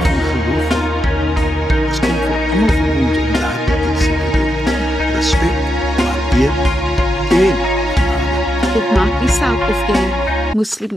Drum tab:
CC |x-------|--------|--------|--------|
HH |--x-x-x-|x-x-x-x-|x-x-x-x-|x-x-x-x-|
TB |--x---x-|--x---x-|--x---x-|--x---x-|
SD |--o---o-|--o---o-|--o---o-|--o---o-|
BD |o--ooo--|o--ooo--|o--ooo--|o--oo---|